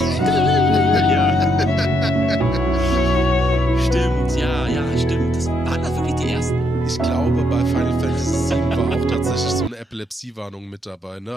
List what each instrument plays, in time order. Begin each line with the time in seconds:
Already playing: double bass E1, felt piano E2 B2 B3 E4 G#4, harp B3 C#4 G#4 C#5 G#5, cello E4, violin C#5
0.00 harp B4
0.18 double bass F#1, felt piano F#2, cello D#4, harp F#4, violin F#5
0.37 harp C#5
0.44 felt piano C#3
0.56 harp A4
0.69 felt piano A3
0.75 harp F#4
0.93 felt piano E3, harp A4
1.18 felt piano C#5
1.31 harp F#4
1.42 felt piano E4
1.66 felt piano A3, cello C#4, harp C#5, violin E5
1.85 harp F#4
1.90 felt piano C#3
2.15 felt piano A3
2.22 harp C#5
2.40 felt piano B1, double bass B1, cello E4, harp B4, violin C#5
2.59 harp F#5
2.66 felt piano F#2
2.92 felt piano B3
2.97 harp B4
3.15 felt piano E4, cello F#4
3.41 felt piano B4
3.52 cello E4, harp B4
3.67 felt piano E4
3.73 harp B5
3.90 felt piano B3, cello F#4, violin B4, harp F#5
4.11 harp B4
4.17 felt piano F#2
4.29 cello D#4
4.43 felt piano B3
4.49 harp F#5
4.68 double bass E1, felt piano E2, harp B3, cello E4, violin A4
4.88 harp B4
4.93 felt piano B2
5.07 harp G#5
5.19 felt piano B3
5.45 cello E4, violin G#4, felt piano D#5
5.71 felt piano B4
5.84 cello F#4
5.98 felt piano D#4
6.04 harp D#5
6.22 felt piano B3, cello G#4, harp B4
6.48 felt piano B2
6.60 cello A4
6.74 felt piano B3
6.81 harp B4
7.00 double bass E1, felt piano E2 E5, cello B3, harp C#4, violin G#4
7.19 harp B4
7.25 felt piano B2
7.38 cello C#4, harp G#4
7.50 felt piano C#4
7.75 cello B3, felt piano E4 D#5, harp G#4
8.01 felt piano G#4
8.13 cello C#4
8.26 felt piano E4
8.33 harp C#5
8.51 felt piano C#4 C#5, cello E4, harp B4
8.77 felt piano B2
8.89 cello G#4
9.01 felt piano C#4
9.08 harp B4
9.26 double bass F#1, felt piano F#2 B4, harp F#4, cello F#4, violin A4
9.45 harp C#5
9.52 felt piano C#3
9.64 cello E4, harp A4